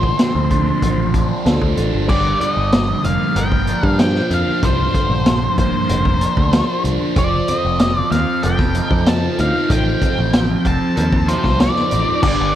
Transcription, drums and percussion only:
0.03 kick
0.19 snare, closed hi-hat
0.36 low conga
0.51 kick, closed hi-hat, high conga, low conga
0.67 high conga
0.82 kick, closed hi-hat
1.14 kick, closed hi-hat, high conga
1.46 snare, closed hi-hat
1.62 kick, high conga
1.77 closed hi-hat, low conga
1.93 high conga
2.09 kick, crash, low conga
2.25 high conga
2.40 closed hi-hat, high conga, low conga
2.72 snare, closed hi-hat
2.88 high conga
3.04 closed hi-hat, low conga
3.36 closed hi-hat, high conga
3.52 kick
3.67 closed hi-hat
3.83 kick
3.99 snare, closed hi-hat
4.15 snare
4.31 closed hi-hat, low conga
4.47 high conga
4.63 kick, closed hi-hat, low conga
4.79 high conga
4.94 kick, closed hi-hat, high conga, low conga
5.26 snare, closed hi-hat
5.42 high conga
5.58 kick, closed hi-hat, low conga
5.89 closed hi-hat, high conga
6.05 kick
6.21 closed hi-hat
6.37 kick
6.53 snare, closed hi-hat
6.85 closed hi-hat, low conga
7.01 high conga
7.16 kick, closed hi-hat, low conga
7.33 high conga
7.48 closed hi-hat, high conga, low conga
7.79 snare, closed hi-hat
7.96 high conga
8.12 snare, closed hi-hat, low conga
8.43 closed hi-hat, high conga
8.59 kick, snare
8.75 closed hi-hat
8.91 kick
9.06 snare, closed hi-hat
9.38 closed hi-hat, low conga
9.55 high conga
9.70 kick, closed hi-hat, low conga
9.87 high conga
10.02 kick, closed hi-hat, high conga, low conga
10.33 snare, closed hi-hat
10.50 high conga
10.65 kick, closed hi-hat, low conga
10.97 closed hi-hat, high conga
11.13 kick
11.28 closed hi-hat
11.44 kick, snare
11.60 snare, closed hi-hat, high conga
11.76 snare, high conga
11.91 closed hi-hat, low conga
12.09 low conga
12.23 kick, crash

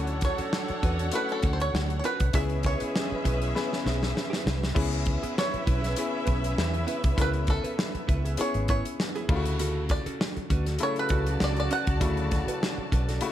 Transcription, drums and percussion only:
0.07 closed hi-hat
0.21 kick, snare, closed hi-hat
0.38 closed hi-hat
0.53 snare
0.68 closed hi-hat
0.83 kick, closed hi-hat
0.99 closed hi-hat
1.12 closed hi-hat
1.29 closed hi-hat
1.43 kick, closed hi-hat
1.60 closed hi-hat
1.75 snare
1.90 closed hi-hat
2.04 closed hi-hat
2.20 kick, closed hi-hat
2.33 kick, closed hi-hat
2.49 closed hi-hat
2.63 kick, snare, closed hi-hat
2.80 closed hi-hat
2.96 snare
3.25 kick, closed hi-hat
3.42 closed hi-hat
3.56 snare
3.73 snare
3.87 snare
4.03 snare
4.17 snare
4.33 snare
4.47 snare
4.63 snare
4.76 kick, crash
5.06 kick, closed hi-hat
5.23 closed hi-hat
5.38 snare
5.54 closed hi-hat
5.67 kick, closed hi-hat
5.84 snare, closed hi-hat
5.96 closed hi-hat
6.27 kick, closed hi-hat
6.44 closed hi-hat
6.58 snare
6.74 closed hi-hat
6.88 closed hi-hat
7.04 kick, closed hi-hat
7.18 kick, closed hi-hat
7.33 closed hi-hat
7.47 kick, snare, closed hi-hat
7.64 closed hi-hat
7.79 snare
7.95 closed hi-hat
8.09 kick, closed hi-hat
8.25 closed hi-hat
8.37 closed hi-hat
8.54 closed hi-hat
8.68 kick, closed hi-hat
8.85 closed hi-hat
9.00 snare
9.16 closed hi-hat
9.29 kick, crash
9.46 closed hi-hat
9.59 closed hi-hat
9.89 kick, snare, closed hi-hat
10.06 closed hi-hat
10.21 snare
10.37 closed hi-hat
10.50 kick, closed hi-hat
10.67 snare, closed hi-hat
10.79 closed hi-hat
10.96 closed hi-hat
11.09 kick, closed hi-hat
11.26 closed hi-hat
11.40 snare
11.57 closed hi-hat
11.71 closed hi-hat
11.87 kick, closed hi-hat
12.01 kick, closed hi-hat
12.17 closed hi-hat
12.31 kick, snare, closed hi-hat
12.48 closed hi-hat
12.63 snare
12.92 kick, closed hi-hat
13.09 snare, closed hi-hat
13.21 closed hi-hat

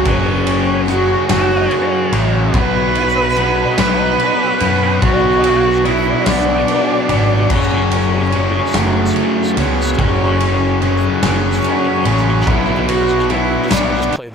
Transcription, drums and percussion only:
0.05 kick, ride
0.47 ride
0.88 ride
1.29 snare, ride
1.71 ride
2.13 ride
2.54 kick, ride
2.95 ride
3.36 ride
3.78 snare, ride
4.19 ride
4.60 ride
5.02 kick, ride
5.44 ride
5.85 ride
6.26 snare, ride
6.68 ride
7.09 ride
7.50 kick, crash
7.91 ride
8.32 ride
8.74 snare, ride
9.16 ride
9.57 ride
9.99 kick, ride
10.40 ride
10.82 ride
11.23 snare, ride
11.64 ride
12.05 ride
12.47 kick, ride
12.89 ride
13.30 ride
13.71 snare, ride
14.12 ride

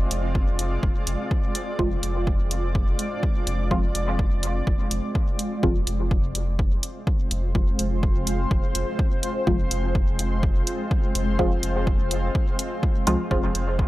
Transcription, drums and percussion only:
0.11 closed hi-hat
0.35 kick
0.59 closed hi-hat
0.83 kick
1.07 closed hi-hat
1.31 kick
1.55 closed hi-hat
1.79 kick
2.03 closed hi-hat
2.27 kick
2.51 closed hi-hat
2.75 kick
2.99 closed hi-hat
3.23 kick
3.47 closed hi-hat
3.71 kick
3.95 closed hi-hat
4.19 kick
4.43 closed hi-hat
4.67 kick
4.91 closed hi-hat
5.15 kick
5.39 closed hi-hat
5.63 kick
5.87 closed hi-hat
6.11 kick
6.35 closed hi-hat
6.59 kick
6.83 closed hi-hat
7.07 kick
7.31 closed hi-hat
7.55 kick
7.79 closed hi-hat
8.03 kick
8.27 closed hi-hat
8.51 kick
8.75 closed hi-hat
8.99 kick
9.23 closed hi-hat
9.47 kick
9.71 closed hi-hat
9.95 kick
10.19 closed hi-hat
10.43 kick
10.67 closed hi-hat
10.91 kick
11.15 closed hi-hat
11.39 kick
11.63 closed hi-hat
11.87 kick
12.11 closed hi-hat
12.35 kick
12.59 closed hi-hat
12.83 kick
13.07 closed hi-hat
13.31 kick
13.55 closed hi-hat
13.79 kick

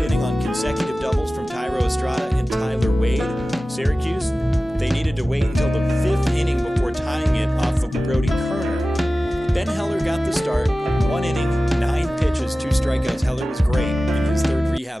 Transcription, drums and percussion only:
0.09 kick, closed hi-hat
0.43 closed hi-hat
0.76 snare, closed hi-hat
0.97 closed hi-hat
1.12 kick, closed hi-hat
1.48 closed hi-hat
1.80 kick, closed hi-hat
2.14 snare, closed hi-hat
2.32 kick
2.47 closed hi-hat
2.82 kick, closed hi-hat
3.16 closed hi-hat
3.37 snare
3.49 snare, closed hi-hat
3.70 closed hi-hat
3.85 kick, closed hi-hat
4.04 snare, closed hi-hat
4.21 closed hi-hat
4.53 kick, closed hi-hat
4.87 snare, closed hi-hat
5.04 kick
5.19 closed hi-hat
5.42 kick
5.55 kick, closed hi-hat
5.90 closed hi-hat
6.08 closed hi-hat
6.23 snare, closed hi-hat
6.58 closed hi-hat
6.76 kick, closed hi-hat
6.94 closed hi-hat
7.26 kick, closed hi-hat
7.60 snare, closed hi-hat
7.77 kick
7.92 closed hi-hat
8.14 kick
8.28 kick, closed hi-hat
8.62 closed hi-hat
8.80 closed hi-hat
8.95 snare, closed hi-hat
9.31 closed hi-hat
9.49 kick, closed hi-hat
9.66 closed hi-hat
10.00 closed hi-hat
10.33 snare, closed hi-hat
10.65 kick, closed hi-hat
11.01 kick, closed hi-hat
11.35 closed hi-hat
11.53 closed hi-hat
11.68 snare, closed hi-hat
12.03 closed hi-hat
12.22 kick, closed hi-hat
12.39 closed hi-hat
12.71 kick, closed hi-hat
13.05 snare, closed hi-hat
13.22 kick
13.38 closed hi-hat
13.60 kick
13.73 kick, closed hi-hat
14.08 closed hi-hat
14.26 closed hi-hat
14.41 snare, closed hi-hat

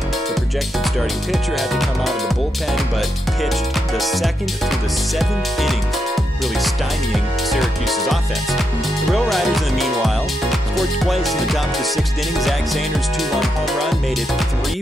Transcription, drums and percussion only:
0.01 closed hi-hat
0.13 open hi-hat, tambourine
0.26 closed hi-hat, tambourine
0.37 kick, closed hi-hat, tambourine
0.61 open hi-hat, tambourine
0.74 closed hi-hat, tambourine
0.85 kick, clap, closed hi-hat, tambourine
1.09 open hi-hat, tambourine
1.22 closed hi-hat, tambourine
1.34 kick, closed hi-hat, tambourine
1.58 open hi-hat, tambourine
1.71 closed hi-hat, tambourine
1.82 kick, clap, closed hi-hat, tambourine
1.95 closed hi-hat
2.06 open hi-hat, tambourine
2.19 closed hi-hat, tambourine
2.30 kick, closed hi-hat, tambourine
2.55 open hi-hat, tambourine
2.68 closed hi-hat, tambourine
2.79 kick, clap, closed hi-hat, tambourine
3.03 open hi-hat, tambourine
3.16 closed hi-hat, tambourine
3.27 kick, closed hi-hat, tambourine
3.51 open hi-hat, tambourine
3.64 closed hi-hat, tambourine
3.75 kick, clap, closed hi-hat, tambourine
3.89 closed hi-hat
4.00 open hi-hat, tambourine
4.13 closed hi-hat, tambourine
4.24 kick, closed hi-hat, tambourine
4.48 open hi-hat, tambourine
4.61 closed hi-hat, tambourine
4.72 kick, clap, closed hi-hat, tambourine
4.97 open hi-hat, tambourine
5.10 closed hi-hat, tambourine
5.21 kick, closed hi-hat, tambourine
5.45 open hi-hat, tambourine
5.58 closed hi-hat, tambourine
5.69 kick, clap, closed hi-hat, tambourine
5.82 closed hi-hat
5.93 open hi-hat, tambourine
6.06 closed hi-hat, tambourine
6.18 kick, closed hi-hat, tambourine
6.42 open hi-hat, tambourine
6.55 closed hi-hat, tambourine
6.66 kick, clap, closed hi-hat, tambourine
6.90 open hi-hat, tambourine
7.03 closed hi-hat, tambourine
7.14 kick, closed hi-hat, tambourine
7.39 open hi-hat, tambourine
7.52 closed hi-hat, tambourine
7.63 kick, clap, closed hi-hat, tambourine
7.76 closed hi-hat
7.87 open hi-hat, tambourine
8.00 closed hi-hat, tambourine
8.11 kick, closed hi-hat, tambourine
8.35 open hi-hat, tambourine
8.48 closed hi-hat, tambourine
8.59 kick, clap, closed hi-hat, tambourine
8.84 open hi-hat, tambourine
8.97 closed hi-hat, tambourine
9.08 kick, closed hi-hat, tambourine
9.32 open hi-hat, tambourine
9.45 closed hi-hat, tambourine
9.56 kick, clap, closed hi-hat, tambourine
9.69 closed hi-hat
9.80 open hi-hat, tambourine
9.93 closed hi-hat, tambourine
10.05 kick, closed hi-hat, tambourine
10.29 open hi-hat, tambourine
10.42 closed hi-hat, tambourine
10.53 kick, clap, closed hi-hat, tambourine
10.77 open hi-hat, tambourine
10.90 closed hi-hat, tambourine
11.01 kick, closed hi-hat, tambourine
11.26 open hi-hat, tambourine
11.39 closed hi-hat, tambourine
11.50 kick, clap, closed hi-hat, tambourine
11.63 closed hi-hat
11.74 open hi-hat, tambourine
11.87 closed hi-hat, tambourine
11.98 kick, closed hi-hat, tambourine
12.22 open hi-hat, tambourine
12.35 closed hi-hat, tambourine
12.47 kick, clap, closed hi-hat, tambourine
12.71 open hi-hat, tambourine
12.84 closed hi-hat, tambourine
12.95 kick, closed hi-hat, tambourine
13.19 open hi-hat, tambourine
13.32 closed hi-hat, tambourine
13.43 kick, clap, closed hi-hat, tambourine
13.56 closed hi-hat
13.68 open hi-hat, tambourine
13.81 closed hi-hat, tambourine
13.92 kick, closed hi-hat, tambourine
14.16 open hi-hat, tambourine
14.29 closed hi-hat, tambourine
14.40 kick, clap, closed hi-hat, tambourine
14.64 open hi-hat, tambourine

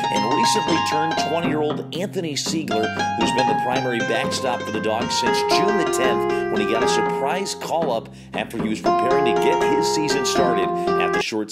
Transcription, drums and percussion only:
0.67 frame drum
1.19 frame drum
1.44 frame drum
1.70 frame drum
2.46 frame drum
2.97 frame drum
3.22 frame drum
3.47 frame drum
4.24 frame drum
4.74 frame drum
5.00 frame drum
5.27 frame drum
6.04 frame drum
6.55 frame drum
6.80 frame drum
7.06 frame drum
7.82 frame drum
8.34 frame drum
8.59 frame drum
8.84 frame drum
9.61 frame drum
10.11 frame drum
10.38 frame drum
10.63 frame drum

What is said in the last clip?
and recently turned 20 year old Anthony Seigler, who's been the primary backstop for the Dogs since June the 10th when he got a surprise call up after he was preparing to get his season started at the short